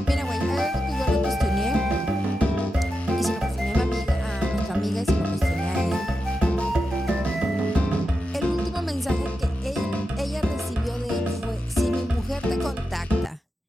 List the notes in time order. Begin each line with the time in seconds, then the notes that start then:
0.07 F2 F5, bombo low, bombo rim, cowbell, long guiro
0.24 A5
0.40 F4 A4 C5, bombo rim, cowbell, high conga, short guiro
0.57 G5, bombo rim, short guiro
0.74 C2, bombo rim, cowbell, long guiro
0.91 A5
1.07 C2 F4 A4 D5, bombo low, bombo rim, cowbell, high conga, low timbale, short guiro
1.24 G5, bombo rim, short guiro
1.40 C2, bombo low, bombo rim, cowbell, long guiro
1.74 E4 G4 C5, bombo rim, cowbell, high conga, short guiro
1.91 bombo rim, low conga, high timbale, short guiro
2.07 G2, bombo rim, cowbell, high timbale, long guiro
2.24 low timbale
2.41 G2 E4 G4 A#4, bombo low, bombo rim, cowbell, high conga, low conga, low timbale, short guiro
2.58 bombo rim, low timbale, short guiro
2.74 F2 F5, bombo low, bombo rim, cowbell, long guiro
2.91 A5
3.07 F4 A4 C5 G5, bombo rim, cowbell, high conga, short guiro
3.24 A5, bombo rim, high conga, short guiro
3.41 C2 G5, bombo rim, cowbell, long guiro
3.57 F5
3.74 C2 F4 A4 C5, bombo low, bombo rim, cowbell, high conga, low timbale, short guiro
3.91 F5, bombo rim, short guiro
4.08 C2 E5, bombo low, bombo rim, cowbell, long guiro
4.41 E4 G4 C5, bombo rim, cowbell, high conga, short guiro
4.58 bombo rim, high conga, short guiro
4.75 G2, bombo rim, cowbell, long guiro
5.07 G2 E4 G4 C5, bombo low, bombo rim, cowbell, high conga, low conga, low timbale, short guiro
5.25 bombo rim, short guiro
5.41 F2 F5, bombo low, bombo rim, cowbell, long guiro
5.58 G5
5.75 F4 A4 C5 G5, bombo rim, cowbell, high conga, short guiro
5.91 A5, bombo rim, high conga, short guiro
6.08 C2, bombo rim, cowbell, long guiro
6.25 G5
6.41 C2 F4 A4 C5 A5, bombo low, bombo rim, cowbell, high conga, low timbale, short guiro
6.58 A#5, bombo rim, short guiro
6.75 C2, bombo low, bombo rim, cowbell, high timbale, long guiro
6.91 G5, high timbale
7.08 E4 G4 C5 D5, bombo rim, cowbell, high conga, high timbale, short guiro
7.24 E5, bombo rim, low conga, low timbale, short guiro
7.41 G2, bombo rim, cowbell, high conga, low timbale, long guiro
7.59 low timbale
7.75 G2 E4 G4 C5, bombo low, bombo rim, cowbell, low conga, low timbale, short guiro
7.91 bombo rim, low conga, low timbale, short guiro
8.08 F2, bombo low, bombo rim, high timbale, long guiro
8.41 C2 F4 A4 C5, bombo rim, high conga, high timbale, short guiro
8.58 bombo rim, high conga, high timbale, short guiro
8.75 F2, bombo rim, high timbale, long guiro
9.08 C2 F4 A4 C5, bombo low, bombo rim, high conga, high timbale, short guiro
9.26 bombo rim, high timbale, short guiro
9.42 C2, bombo low, bombo rim, high timbale, long guiro
9.75 G2 E4 G4 C5, bombo rim, high conga, high timbale, short guiro
9.93 bombo rim, high conga, high timbale, short guiro
10.09 C2, bombo rim, high timbale, long guiro
10.43 F2 E4 G4 C5, bombo low, bombo rim, high conga, high timbale, low timbale, short guiro
10.59 bombo rim, high timbale, short guiro
10.76 A#1, bombo low, bombo rim, high timbale, long guiro
11.09 F2 D4 F4 A#4, bombo rim, high conga, high timbale, short guiro
11.26 bombo rim, high conga, high timbale, short guiro
11.43 A#1, bombo rim, high timbale, long guiro
11.76 F2 D4 F4 C5, bombo low, bombo rim, high conga, high timbale, low timbale, short guiro
11.93 bombo rim, high timbale, short guiro
12.10 F1, bombo low, bombo rim, high timbale, long guiro
12.43 C2 C4 F4 A4, bombo rim, high conga, high timbale, short guiro
12.60 bombo rim, high timbale, short guiro
12.77 F1, bombo rim, high timbale, long guiro
13.10 C2 C4 F4 A4, bombo low, bombo rim, high conga, high timbale, low timbale, short guiro